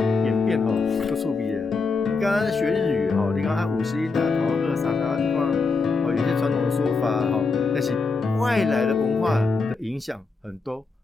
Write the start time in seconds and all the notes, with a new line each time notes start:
Already playing: A3
0.00 A2 F#4
0.69 C#4
1.03 muted steel-string acoustic guitar stroke
1.72 A3
2.05 D2
2.41 A3
2.76 F#4
3.10 G2
3.43 A2
3.79 B2
4.14 C#3 E3 B3 C#4 E4
4.48 B3
4.84 E4
5.18 C#4
5.53 B3
5.84 E3
6.17 B2 D3 B3 C#4 F#4
6.52 B3
6.86 F#4
7.20 C#4
7.53 B3
7.87 D3
8.22 A2
8.56 A3
8.92 F#4
9.26 A2
9.60 B2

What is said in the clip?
演变哈，都速比的。你刚刚学日语哈，你刚刚五十音啊、桃鹤啥啥地方哦，有些传统的说法哈，但是外来的文化的影响很多